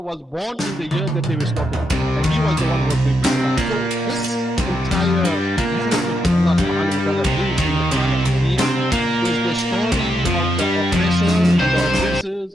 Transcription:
0.59 snare
0.91 high tom
1.07 high tom
1.24 mid tom
1.40 mid tom
1.56 floor tom
1.73 floor tom
1.90 picked electric bass C2, overdriven electric guitar C3, kick, ride
2.24 picked electric bass D#2, overdriven electric guitar D#3, kick, ride
2.57 picked electric bass C2, overdriven electric guitar C3, ride
2.90 picked electric bass C2, overdriven electric guitar C3, ride
3.24 picked electric bass C3, overdriven electric guitar C4, snare, ride
3.57 picked electric bass A#2, overdriven electric guitar A#3, kick, ride
3.91 ride
4.09 snare
4.24 ride
4.58 picked electric bass C2, overdriven electric guitar C3, kick, ride
4.91 picked electric bass F2, overdriven electric guitar F3, kick, ride
5.23 picked electric bass G2, overdriven electric guitar G3, ride
5.58 picked electric bass A#2, overdriven electric guitar A#3, kick, ride
5.91 snare, ride
6.25 picked electric bass F2, overdriven electric guitar F3, kick, ride
6.57 picked electric bass G2, overdriven electric guitar G3, kick, ride
6.91 ride
7.24 picked electric bass C2, overdriven electric guitar C3, kick, ride
7.58 picked electric bass D#2, overdriven electric guitar D#3, kick, ride
7.91 picked electric bass C2, overdriven electric guitar C3, ride
8.25 picked electric bass C2, overdriven electric guitar C3, ride
8.58 picked electric bass C3, overdriven electric guitar C4, snare, ride
8.91 picked electric bass A#2, overdriven electric guitar A#3, kick, ride
9.25 ride
9.58 ride
9.92 picked electric bass C2, overdriven electric guitar C3, kick, ride
10.25 picked electric bass F2, overdriven electric guitar F3, kick, ride
10.58 picked electric bass G2, overdriven electric guitar G3, ride
10.91 picked electric bass F2, overdriven electric guitar F3, kick, ride
11.27 snare
11.44 snare
11.58 picked electric bass C2, overdriven electric guitar C3, lead electric guitar C5
11.77 snare
11.94 snare

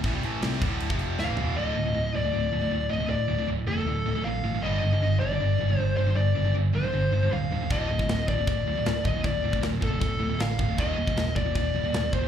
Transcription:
0.03 picked electric bass A1, distorted electric guitar A2 E3, kick, crash
0.14 picked electric bass C2, distorted electric guitar C3 G3
0.23 picked electric bass A1, distorted electric guitar A2 E3 A3, crash
0.42 picked electric bass C2, distorted electric guitar C3 G3 C4, snare, crash
0.53 snare
0.62 picked electric bass D1, distorted electric guitar D2 A2 D3, kick, crash
0.80 crash
0.90 picked electric bass F1, distorted electric guitar F2 C3 F3, kick
0.99 crash
1.19 picked electric bass D1, distorted electric guitar D2 A2, lead electric guitar F5, snare
1.28 picked electric bass A1, distorted electric guitar A2 E3
1.37 picked electric bass E1, distorted electric guitar E2 B2 E3, floor tom
1.56 picked electric bass D1, distorted electric guitar D2 A2 D3, lead electric guitar D#5
1.76 picked electric bass D1, distorted electric guitar D2 A2
1.85 distorted electric guitar D2 A2
1.94 picked electric bass D1, distorted electric guitar D2 A2
2.13 picked electric bass D1, distorted electric guitar D2 A2, lead electric guitar D5
2.23 distorted electric guitar D2 A2
2.33 picked electric bass D1, distorted electric guitar D2 A2
2.51 picked electric bass D1, distorted electric guitar D2 A2
2.61 distorted electric guitar D2 A2
2.71 picked electric bass D1, distorted electric guitar D2 A2
2.89 picked electric bass D1, distorted electric guitar D2 A2, lead electric guitar D#5
3.00 distorted electric guitar D2 A2
3.09 picked electric bass D1, distorted electric guitar D2 A2, lead electric guitar D5
3.29 picked electric bass D1, distorted electric guitar D2 A2
3.39 distorted electric guitar D2 A2
3.48 picked electric bass D1, distorted electric guitar D2 A2
3.66 picked electric bass F1, distorted electric guitar D2 A2, lead electric guitar A4
3.78 distorted electric guitar D2 A2
3.86 picked electric bass D1, distorted electric guitar D2 A2
4.06 picked electric bass D1, distorted electric guitar D2 A2
4.16 distorted electric guitar D2 A2
4.24 picked electric bass A1, distorted electric guitar D2 A2, lead electric guitar F5
4.44 picked electric bass A1, distorted electric guitar D2 A2
4.54 distorted electric guitar D2 A2
4.63 picked electric bass G1, distorted electric guitar G2 D3 G3, lead electric guitar D#5
4.82 picked electric bass G1, distorted electric guitar G2 D3
4.93 distorted electric guitar G2 D3
5.01 picked electric bass G1, distorted electric guitar G2 D3
5.20 picked electric bass G1, distorted electric guitar G2 D3, lead electric guitar D5
5.31 distorted electric guitar G2 D3
5.40 picked electric bass G1, distorted electric guitar G2 D3
5.59 picked electric bass G1, distorted electric guitar G2 D3
5.69 distorted electric guitar G2 D3
5.78 picked electric bass G1, distorted electric guitar G2 D3, lead electric guitar C5
5.97 picked electric bass G1, distorted electric guitar G2 D3, lead electric guitar C5
6.07 distorted electric guitar G2 D3
6.16 picked electric bass G1, distorted electric guitar G2 D3, lead electric guitar D5
6.36 picked electric bass G1, distorted electric guitar G2 D3
6.45 distorted electric guitar G2 D3
6.54 picked electric bass G1, distorted electric guitar G2 D3
6.73 picked electric bass A#1, distorted electric guitar G2 D3, lead electric guitar C5
6.83 distorted electric guitar G2 D3
6.93 picked electric bass G1, distorted electric guitar G2 D3
7.12 picked electric bass G1, distorted electric guitar G2 D3
7.22 distorted electric guitar G2 D3
7.31 picked electric bass D1, distorted electric guitar G2 D3, lead electric guitar F5
7.51 picked electric bass D#1, distorted electric guitar G2 D3
7.60 distorted electric guitar G2 D3
7.70 picked electric bass D1, distorted electric guitar D2 A2 D3, lead electric guitar D#5, kick, crash
7.89 picked electric bass D1, distorted electric guitar D2 A2
7.99 distorted electric guitar D2 A2, kick
8.08 picked electric bass D1, distorted electric guitar D2 A2, snare, crash
8.28 picked electric bass D1, distorted electric guitar D2 A2, lead electric guitar D5, kick
8.38 distorted electric guitar D2 A2
8.47 picked electric bass D1, distorted electric guitar D2 A2, kick, crash
8.66 picked electric bass D1, distorted electric guitar D2 A2
8.76 distorted electric guitar D2 A2
8.85 picked electric bass D1, distorted electric guitar D2 A2, snare, crash
9.04 picked electric bass D1, distorted electric guitar D2 A2, lead electric guitar D#5, kick
9.13 distorted electric guitar D2 A2
9.23 picked electric bass D1, distorted electric guitar D2 A2, lead electric guitar D5, kick, crash
9.42 picked electric bass D1, distorted electric guitar D2 A2
9.52 distorted electric guitar D2 A2, kick
9.61 picked electric bass D1, distorted electric guitar D2 A2, snare, crash
9.80 picked electric bass F1, distorted electric guitar D2 A2, lead electric guitar A4, kick
9.90 distorted electric guitar D2 A2
10.00 picked electric bass D1, distorted electric guitar D2 A2, kick, crash
10.20 picked electric bass D1, distorted electric guitar D2 A2
10.29 distorted electric guitar D2 A2
10.39 picked electric bass A1, distorted electric guitar D2 A2, lead electric guitar F5, snare, crash
10.58 picked electric bass F1, distorted electric guitar D2 A2, kick
10.68 distorted electric guitar D2 A2
10.78 picked electric bass D#1, distorted electric guitar D#2 A#2 D#3, lead electric guitar D#5, kick, crash
10.97 picked electric bass D#1, distorted electric guitar D#2 A#2
11.07 distorted electric guitar D#2 A#2, kick
11.16 picked electric bass D#1, distorted electric guitar D#2 A#2, snare, crash
11.36 picked electric bass D#1, distorted electric guitar D#2 A#2, lead electric guitar D5, kick
11.45 distorted electric guitar D#2 A#2
11.55 picked electric bass D#1, distorted electric guitar D#2 A#2, kick, crash
11.74 picked electric bass D#1, distorted electric guitar D#2 A#2
11.83 distorted electric guitar D#2 A#2
11.93 picked electric bass D#1, distorted electric guitar D#2 A#2, snare, crash
12.11 picked electric bass D#1, distorted electric guitar D#2 A#2, lead electric guitar C5, kick
12.21 distorted electric guitar D#2 A#2

